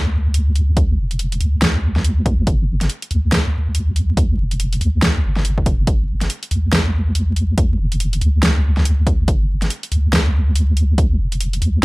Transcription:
Already playing: D2
0.34 closed hi-hat
0.56 closed hi-hat
0.77 kick, closed hi-hat
0.98 F1
1.11 closed hi-hat
1.19 closed hi-hat
1.32 closed hi-hat
1.41 D2, closed hi-hat
1.62 snare, closed hi-hat
1.96 snare
2.04 closed hi-hat
2.26 kick, closed hi-hat
2.47 G1, kick, closed hi-hat
2.81 snare, closed hi-hat
2.90 closed hi-hat
3.02 closed hi-hat
3.11 D2, closed hi-hat
3.32 snare, closed hi-hat
3.75 closed hi-hat
3.96 closed hi-hat
4.17 kick, closed hi-hat
4.39 F1
4.51 closed hi-hat
4.60 closed hi-hat
4.73 closed hi-hat
4.81 D2, closed hi-hat
5.02 snare, closed hi-hat
5.24 G1
5.36 snare
5.45 closed hi-hat
5.58 kick
5.66 F1, kick, closed hi-hat
5.87 G1, kick, closed hi-hat
6.21 snare, closed hi-hat
6.30 closed hi-hat
6.43 closed hi-hat
6.51 D2, closed hi-hat
6.73 snare, closed hi-hat
7.15 closed hi-hat
7.36 closed hi-hat
7.58 kick, closed hi-hat
7.79 F1
7.92 closed hi-hat
8.00 closed hi-hat
8.13 closed hi-hat
8.21 D2, closed hi-hat
8.43 snare, closed hi-hat
8.77 snare
8.85 closed hi-hat
9.07 kick, closed hi-hat
9.28 G1, kick, closed hi-hat
9.62 snare, closed hi-hat
9.70 closed hi-hat
9.83 closed hi-hat
9.92 D2, closed hi-hat
10.13 snare, closed hi-hat
10.55 closed hi-hat
10.77 closed hi-hat
10.98 kick, closed hi-hat
11.19 F1
11.32 closed hi-hat
11.41 closed hi-hat
11.53 closed hi-hat
11.62 D2, closed hi-hat

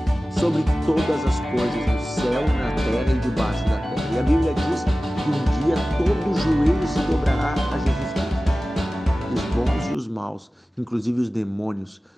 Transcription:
0.07 F#2 A3 D4 F#4 A4 D5 F#5 A5, kick, closed hi-hat
0.22 D4 F#4 A4 D5 F#5 A5
0.36 A2 D3 A3 D4 F#4 A4 D5 F#5 A5, snare, closed hi-hat
0.51 D4 F#4 A4 D5 F#5 A5, snare
0.66 D2 D3 A3 D4 F#4 A4 D5 F#5 A5, kick, closed hi-hat
0.82 D4 F#4 A4 D5 F#5 A5, closed hi-hat
0.97 E2 D3 A3 B3 D4 F#4 A4 D5 F5 F#5 A5, snare, closed hi-hat
1.11 D4 F#4 A4 D5 F5 F#5 A5, closed hi-hat
1.26 F#2 D3 A3 D4 F#4 A4 D5 F5 F#5 A5, kick, closed hi-hat
1.41 D4 F#4 A4 D5 F#5 A5
1.57 F#1 D3 A3 B3 D4 F#4 A4 D5 F#5 A5, snare, closed hi-hat
1.71 D4 F#4 A4 D5 F#5 A5, closed hi-hat
1.86 A1 D3 A3 D4 F#4 A4 D5 F#5 A5, kick, closed hi-hat
2.02 D4 F#4 A4 D5 F#5 A5, closed hi-hat
2.17 G1 D3 A3 B3 D4 F#4 A4 D5 F#5 A5, snare, closed hi-hat
2.31 D4 F#4 A4 C5 D5 F5 F#5 A5, closed hi-hat
2.47 F#1 D3 A3 D4 F#4 A4 C5 D5 F5 F#5 A5, kick, closed hi-hat
2.62 D4 F#4 A4 D5 F#5 A5
2.77 B1 D3 A3 B3 D4 F#4 A4 D5 F#5 A5, snare, closed hi-hat
2.92 D4 F#4 A4 C#5 D5 F#5 A5, closed hi-hat
3.06 A1 A2 E3 G3 C#4 G4 A4 C#5 E5 A5, kick, closed hi-hat
3.22 G3 C#4 G4 A4 C#5 E5 A5, closed hi-hat
3.36 A#1 A2 E3 F#3 G3 C#4 G4 A4 B4 C#5 E5 A5, snare, closed hi-hat
3.51 G3 C#4 G4 A4 C#5 E5 A5, closed hi-hat
3.64 B1 A2 E3 G3 C#4 G4 A4 C#5 E5 A5, kick, closed hi-hat
3.81 G3 C#4 G4 A4 C#5 E5 F#5 A5
3.96 C#2 A2 E3 F#3 G3 C#4 G4 A4 C#5 E5 A5, snare, closed hi-hat
4.10 G3 C#4 G4 A4 C#5 E5 F#5 A5, closed hi-hat
4.26 D2 D3 A3 D4 F#4 A4 D5 F#5 A5, kick, closed hi-hat
4.41 D4 F#4 A4 D5 F#5 A5, closed hi-hat
4.55 E2 D3 A3 B3 D4 F#4 A4 D5 F#5 A5, snare, closed hi-hat
4.70 D4 F#4 A4 D5 F#5 A5, closed hi-hat
4.85 F#2 D3 A3 D4 F#4 A4 D5 F#5 A5, kick, snare
5.00 D4 F#4 A4 D5 F#5 A5 B5, snare
5.15 A2 D3 A3 B3 D4 F#4 A4 D5 F#5 A5, snare
5.30 D4 F#4 A4 D5 F#5 A5, snare
5.45 D2 D3 A3 D4 F#4 A4 D5 F#5 A5, kick, ride
5.61 D4 F#4 A4 D5 F#5 A5, ride
5.76 C#2 D3 A3 B3 D4 F#4 A4 D5 E5 A5, snare, ride
5.90 D4 F#4 A4 D5 F#5 A5, kick, ride
6.06 B1 D3 A3 C4 D4 F#4 A4 D5 F#5 A5, kick, ride
6.21 D4 F#4 A4 D5 F#5 A5, ride
6.35 A1 D3 A3 B3 D4 F#4 A4 D5 F#5 A5, snare, ride
6.50 D4 F#4 A4 D5 F#5 A5, ride
6.65 F#1 D3 A3 D4 F#4 A4 D5 F#5 A5, kick, ride
6.80 D4 F#4 A4 D5 F#5 A5, ride
6.96 G1 D3 A3 B3 D4 F#4 A4 D5 F#5 A5, snare, ride
7.11 D4 F#4 A4 D5 F#5 A5, kick, ride
7.25 A1 D3 A3 C4 D4 F#4 A4 D5 F5 F#5 A5, kick, ride
7.41 D4 F#4 A4 D5 F#5 A5, ride
7.56 B1 D3 A3 B3 D4 F#4 A4 D5 F#5 A5 C6, snare, ride
7.71 D4 F#4 A4 D5 F#5 A5, ride
7.86 C#2 A2 E3 G3 C#4 G4 A4 C#5 E5 A5, kick, ride
8.01 G3 C#4 G4 A4 C#5 E5 A5, muted upright bass stroke, ride
8.15 E2 A2 F#3 G3 C#4 G4 A4 C#5 E5 A5, snare, ride
8.31 G3 C#4 G4 A4 C#5 E5 A5, kick, ride
8.46 G2 A2 E3 G3 C#4 G4 A4 C#5 E5 A5, kick, ride
8.61 G3 C#4 G4 A4 C#5 E5 A5, muted upright bass stroke, ride
8.76 F#2 A2 F#3 G3 C#4 G4 A4 C#5 E5 A5, snare, ride
8.92 G3 C#4 G4 A4 C#5 E5 A5, ride
9.06 E2 A2 E3 G3 C#4 G4 A4 C#5 E5 A5, kick, ride
9.21 G3 C#4 G4 A4 C#5 E5 A5, ride
9.36 G2 A2 F#3 G3 C#4 G4 A4 C#5 E5 A5, snare, ride
9.50 G3 C#4 G4 A4 C#5 E5 A5, kick, ride
9.65 F#2 A2 E3 G3 C#4 G4 A4 C#5 E5 F5 F#5, kick, ride
9.80 G3 C#4 G4 A4 C#5 E5 B5, ride

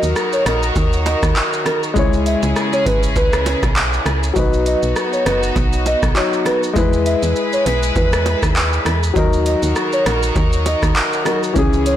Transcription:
Already playing: D#3 F#3 D#4 F#4 A#4
0.03 D#2, shaker
0.16 cross-stick, shaker
0.33 C#5, shaker
0.46 A#1 A#4, cross-stick, closed hi-hat, low bongo, shaker
0.63 shaker
0.76 D#2, kick, high bongo, shaker
0.93 shaker
1.06 D#5, closed hi-hat, high bongo, shaker
1.23 D#2, kick, cross-stick, shaker
1.36 clap, shaker
1.53 shaker
1.66 A#4, cross-stick, closed hi-hat, low bongo, shaker
1.83 shaker
1.94 C#2 C#3 G#3 C#4 E4 G#4, kick, high bongo, shaker
1.99 C#5
2.13 shaker
2.26 E5, closed hi-hat, shaker
2.43 C#2, high bongo, shaker
2.56 cross-stick, shaker
2.73 C#5, high bongo, shaker
2.86 G#1 B4, kick, closed hi-hat, high bongo, low bongo, shaker
3.03 shaker
3.16 C#2 B4, kick, high bongo, shaker
3.33 cross-stick, shaker
3.46 closed hi-hat, high bongo, shaker
3.63 B1, kick, cross-stick, high bongo, shaker
3.76 clap, shaker
3.93 shaker
4.06 C#2, cross-stick, closed hi-hat, low bongo, shaker
4.23 shaker
4.34 B1 F#3 B3 D#4 F#4, kick, high bongo, shaker
4.38 B4
4.53 shaker
4.66 D#5, closed hi-hat, shaker
4.83 B1, shaker
4.96 cross-stick, shaker
5.13 C#5, shaker
5.26 F#1 B4, cross-stick, closed hi-hat, low bongo, shaker
5.43 shaker
5.56 B1, kick, high bongo, shaker
5.73 shaker
5.86 D#5, closed hi-hat, high bongo, shaker
6.03 B1, kick, cross-stick, shaker
6.15 F#3 D#4 C#5, clap, shaker
6.33 shaker
6.45 B4, cross-stick, closed hi-hat, low bongo, shaker
6.63 shaker
6.74 E2 G#3 E4 G#4 B4, kick, high bongo, shaker
6.78 B4
6.93 shaker
7.06 E5, closed hi-hat, shaker
7.23 E2, shaker
7.36 shaker
7.53 C#5, shaker
7.66 B1 B4, closed hi-hat, low bongo, shaker
7.83 shaker
7.96 E2 B4, kick, high bongo, shaker
8.13 cross-stick, shaker
8.26 closed hi-hat, high bongo, shaker
8.43 D#2, kick, cross-stick, shaker
8.56 clap, shaker
8.73 shaker
8.85 E2, cross-stick, closed hi-hat, low bongo, shaker
9.03 shaker
9.14 D#2 D#3 F#3 D#4 F#4 A#4, kick, high bongo, shaker
9.19 A#4
9.33 shaker
9.46 D#5, closed hi-hat, shaker
9.63 D#2, shaker
9.76 cross-stick, shaker
9.93 C#5, shaker
10.06 A#1 A#4, cross-stick, closed hi-hat, low bongo, shaker
10.23 shaker
10.36 D#2, kick, high bongo, shaker
10.53 shaker
10.66 D#5, closed hi-hat, high bongo, shaker
10.83 D#2, kick, cross-stick, shaker
10.96 clap, shaker
11.13 shaker
11.25 F#3 D#4 F#4 A#4, cross-stick, closed hi-hat, low bongo, shaker
11.43 shaker
11.54 C#2 C#3 E3 C#4 E4 G#4, kick, high bongo, shaker
11.58 G#4
11.73 shaker
11.86 C#5, closed hi-hat, shaker

